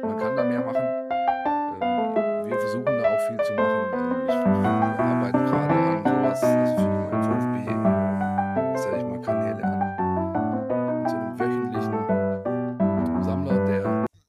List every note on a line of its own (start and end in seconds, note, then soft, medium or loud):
0.03 0.25 A3 medium
0.21 0.38 C5 medium
0.38 0.56 B3 medium
0.38 0.60 D5 medium
0.58 1.44 C4 medium
0.75 0.97 E5 medium
1.11 1.27 F5 medium
1.28 1.45 G5 medium
1.45 1.67 D4 medium
1.45 1.67 A5 medium
1.81 1.98 B3 medium
1.81 2.03 F5 medium
1.98 2.15 A3 medium
2.16 3.54 G#3 medium
2.16 2.38 E5 medium
2.51 2.73 C5 medium
2.87 3.04 D5 medium
3.04 3.26 E5 medium
3.39 3.57 D5 medium
3.58 3.80 A3 medium
3.58 4.26 C5 medium
3.93 4.10 B3 medium
4.11 4.28 C4 medium
4.28 4.97 B3 medium
4.28 4.50 E5 medium
4.46 4.63 G2 medium
4.64 4.86 A2 medium
4.64 4.81 F#5 medium
4.82 5.68 G5 medium
4.99 5.21 B2 medium
4.99 5.21 E4 medium
5.34 5.51 C3 medium
5.34 5.56 D4 medium
5.53 5.70 D3 medium
5.69 5.92 E3 medium
5.69 5.92 C4 medium
5.69 5.92 A5 medium
6.05 6.27 C3 medium
6.05 6.27 D4 medium
6.05 6.23 F#5 medium
6.23 6.41 E5 medium
6.42 6.64 B2 medium
6.42 7.80 D#4 medium
6.42 7.80 D#5 medium
6.77 6.99 G2 medium
7.12 7.29 A2 medium
7.31 7.53 B2 medium
7.67 7.84 A2 medium
7.85 8.54 G2 medium
7.85 8.53 G4 medium
7.85 8.07 E5 medium
8.21 8.37 F#5 medium
8.38 8.55 G5 medium
8.56 8.78 C3 medium
8.56 9.25 A4 medium
8.56 8.73 E5 medium
8.75 8.91 C5 medium
8.92 9.14 B2 medium
8.92 9.14 D5 medium
9.27 9.49 A2 medium
9.27 9.96 G4 medium
9.27 9.49 E5 medium
9.63 9.85 G2 medium
9.63 9.80 F#5 medium
9.81 9.98 G5 medium
9.98 10.20 F#2 medium
9.98 10.16 F#4 medium
9.98 10.20 A5 medium
10.16 10.33 E4 medium
10.35 10.56 A2 medium
10.35 10.51 D4 medium
10.35 10.56 F#5 medium
10.53 10.69 C4 medium
10.69 11.38 B2 medium
10.69 10.86 B3 medium
10.69 10.91 D#5 medium
10.88 11.04 D#4 medium
11.05 11.27 E4 medium
11.05 11.27 G5 medium
11.40 11.62 B2 medium
11.40 11.62 F#4 medium
11.40 12.08 F#5 medium
11.74 11.96 A2 medium
11.74 11.92 G4 medium
11.93 12.10 A4 medium
12.09 12.31 G2 medium
12.09 12.31 B4 medium
12.09 12.31 E5 medium
12.45 12.68 B2 medium
12.45 12.68 G4 medium
12.45 12.67 D5 medium
12.80 12.97 G2 medium
12.80 13.49 E4 medium
12.80 14.07 E5 medium
12.97 13.15 E2 medium
13.15 13.37 F#2 medium
13.50 13.72 G2 medium
13.50 14.07 B4 medium
13.85 14.02 A2 medium
14.03 14.07 B2 medium